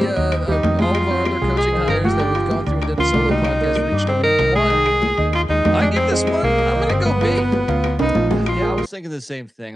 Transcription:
Already playing: G#2 G3 C4 G4
0.01 high bongo, high conga
0.16 D#2 D#4 D#5, high conga, high timbale
0.32 high bongo, high conga, high timbale, claves
0.48 D#2 G3 D#4 G4, high bongo, high conga
0.63 F2 D#3 D#4, high bongo, low bongo, high conga, high timbale
0.79 G#3 F4 G#4, high bongo, high conga, high timbale
0.95 high bongo, high conga, high timbale, claves
1.10 C4 C5, high bongo, high conga
1.26 high bongo, high conga, high timbale, claves
1.42 C2 G#3 G#4, high bongo, high conga
1.57 G#4, high bongo, high conga, high timbale
1.73 D#3 D#4, high conga
1.88 G1 A#4, high bongo, low bongo, high conga, high timbale, claves
2.04 F3 F4 G4, high bongo, high conga
2.20 D3 D4, high bongo, high conga, high timbale
2.35 F3 F4, high bongo, high conga, high timbale, claves
2.51 high bongo, high conga
2.67 D2 D4 D5, high conga, high timbale
2.82 high bongo, high conga, high timbale, claves
2.98 D2 F3 F4, high bongo, high conga, high timbale
3.14 C2 D3 D4, high bongo, low bongo, high conga
3.29 G3 D#4 G4, high bongo, high conga, low timbale
3.45 high bongo, high conga, high timbale, claves
3.61 A#3 A#4, high bongo, high conga
3.76 high bongo, high conga, high timbale, claves
3.92 G2 G3 G4, high bongo, high conga
4.07 C4, high bongo, high conga, high timbale
4.23 D#3 D#4 A#4, high conga
4.39 C2, high bongo, low bongo, high conga, high timbale, low timbale, claves
4.55 G#3 G#4, high bongo, high conga
4.70 D#3 D#4, high bongo, high timbale
4.86 G#3 G#4, high bongo, high conga, high timbale, claves
5.02 high bongo, high conga
5.17 D#2 D#4 D#5, high conga, high timbale
5.33 F4, high bongo, high conga, high timbale, claves
5.49 D#2 G#3 D#4 G#4, high bongo, high conga
5.65 F2 D#3 D#4, high bongo, low bongo, high conga, high timbale, low timbale
5.80 G#3 D4 G#4, high bongo, high conga, high timbale
5.96 C4, high bongo, high conga, high timbale, claves
6.12 G#3 C4 C5, high bongo, high conga
6.27 high bongo, high conga, high timbale, claves
6.43 C2 G#3 A#3 G#4, high bongo, high conga
6.58 high bongo, high conga, high timbale
6.74 D#3 D#4, high conga
6.90 G1 C4, high bongo, low bongo, high conga, high timbale, claves
7.05 B3 B4, high bongo, high conga
7.21 F3 F4, high bongo, high conga, high timbale
7.36 B3 B4, high bongo, high conga, high timbale, claves
7.52 high bongo, high conga
7.68 D2 F4 F5, high bongo, high conga, high timbale
7.83 high bongo, high conga, high timbale, claves
7.99 C2 B3 D#4 B4, low bongo, high conga, high timbale
8.15 A#1 F3 F4, low bongo, high conga
8.30 G#3 G#4, low bongo, high conga, low timbale
8.46 F4, high bongo, high timbale, claves
8.62 G#3 G#4 A#4, high bongo, high conga
8.78 high bongo, high conga, high timbale, claves

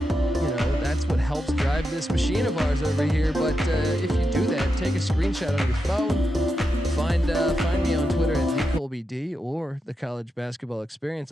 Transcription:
0.10 D2 C4 E4 F4 D5, kick, closed hi-hat, ride
0.35 D2 C4 E4 F4 D5, open hi-hat, ride
0.48 snare, closed hi-hat
0.60 D1 C4, kick, snare, clap, closed hi-hat, ride
0.73 D4
0.85 D2, open hi-hat, ride
0.98 closed hi-hat
1.09 C4, kick, closed hi-hat, ride
1.23 snare
1.35 C4, open hi-hat, ride
1.48 D2 D4, snare, closed hi-hat
1.59 kick, snare, clap, closed hi-hat, ride
1.73 D1, snare
1.85 C4, open hi-hat, ride
1.98 snare, closed hi-hat
2.10 G2 A#3 C4 F4 A4 C5, kick, closed hi-hat, ride
2.23 D4
2.34 G2 A#3 F4 A4 C5, open hi-hat, ride
2.48 closed hi-hat
2.59 G1 C4, kick, snare, clap, closed hi-hat, ride
2.84 G2 C4, open hi-hat, ride
2.98 D4, snare, closed hi-hat
3.10 kick, closed hi-hat, ride
3.23 G1, snare
3.34 A#3 C4 F4 A4 C5, snare, open hi-hat, ride
3.48 G1, snare, closed hi-hat
3.60 C4, kick, snare, clap, closed hi-hat, ride
3.73 G2 A#3 D4 F4 A4 C5
3.85 open hi-hat, ride
3.98 closed hi-hat
4.10 G2 A#3 C4 F4 A4 C5, kick, closed hi-hat, ride
4.23 closed hi-hat
4.35 G2 A#3 C4 F4 A4 C5, open hi-hat, ride
4.48 D4, snare, closed hi-hat
4.60 G1, kick, snare, clap, closed hi-hat, ride
4.73 closed hi-hat
4.85 G2 C4, open hi-hat, ride
4.98 closed hi-hat
5.10 C4, kick, closed hi-hat, ride
5.23 D4, snare, clap, closed hi-hat
5.35 snare, open hi-hat, ride
5.48 G2, snare, closed hi-hat
5.60 C4, kick, clap, closed hi-hat
5.74 snare, ride
5.85 D2 C4, snare, open hi-hat
5.98 D4, closed hi-hat, ride
6.09 D2 C4 E4 F4 D5, kick, closed hi-hat, ride, high conga, shaker
6.24 shaker
6.35 D2 C4 E4 F4 D5, open hi-hat, ride, low conga
6.48 D4, closed hi-hat, shaker
6.60 D1, kick, snare, clap, closed hi-hat, ride, shaker
6.73 C4, high conga, shaker
6.85 D2 C4, open hi-hat, ride
6.98 snare, closed hi-hat, high conga, low conga, shaker
7.10 kick, closed hi-hat, ride, shaker
7.23 D1 D4, snare, shaker
7.35 C4 E4 F4 D5, snare, open hi-hat, ride
7.48 D1 C4, snare, closed hi-hat, shaker
7.60 C4, kick, snare, clap, closed hi-hat, ride, shaker
7.73 D2 C4 E4 F4 D5, shaker
7.85 open hi-hat, ride, high conga
7.98 D4, closed hi-hat, shaker
8.10 D2 C4 E4 F4 D5, kick, closed hi-hat, ride, high conga, shaker
8.23 C4, shaker
8.34 D2 C4 E4 F4 D5, open hi-hat, ride, low conga
8.48 snare, closed hi-hat, shaker
8.60 D1, kick, snare, clap, closed hi-hat, shaker
8.73 D4, high conga, shaker

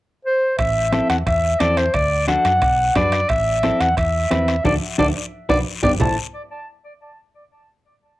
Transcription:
0.25 C5
0.58 A1 E5, bombo low, bombo rim, high timbale, long guiro
0.92 C4 E4 A4, bombo rim, high conga, high timbale, short guiro
1.10 E2 F#5, bombo rim, high timbale, short guiro
1.26 E2 E5, bombo low, bombo rim, high timbale, long guiro
1.60 E2 C4 E4 A4 D5, bombo rim, high conga, high timbale, short guiro
1.77 C5, bombo rim, high timbale, short guiro
1.94 D2 D5, bombo low, bombo rim, high timbale, long guiro
2.28 D4 F#4 A4 F#5, bombo rim, high conga, high timbale, short guiro
2.45 F#2, bombo rim, high timbale, short guiro
2.62 B1, bombo low, bombo rim, high timbale, long guiro
2.95 F#2 D4 F#4 B4 D5, bombo low, bombo rim, high conga, high timbale, low timbale, short guiro
3.12 bombo rim, high timbale, short guiro
3.29 A1 E5, bombo low, bombo rim, high timbale, long guiro
3.63 C4 E4 A4, bombo rim, high conga, high timbale, short guiro
3.80 E2 F#5, bombo rim, high timbale, short guiro
3.97 E2 E5, bombo low, bombo rim, high timbale, long guiro
4.31 E2 C4 E4 B4, bombo rim, high conga, high timbale, low timbale, short guiro
4.48 bombo rim, high timbale, short guiro
4.64 D2 D4 F#4 A4 D5, bombo low, high conga, high timbale, long guiro
4.98 D2 D4 F#4 A4 D5, bombo low, high conga, high timbale
5.49 B1 D4 F#4 B4 D5, bombo low, high conga, high timbale, long guiro
5.83 G1 B3 D4 G4 D5, bombo low, high conga, high timbale
6.00 A1 E4 A4 C5 A5, bombo low, low conga, low timbale, long guiro

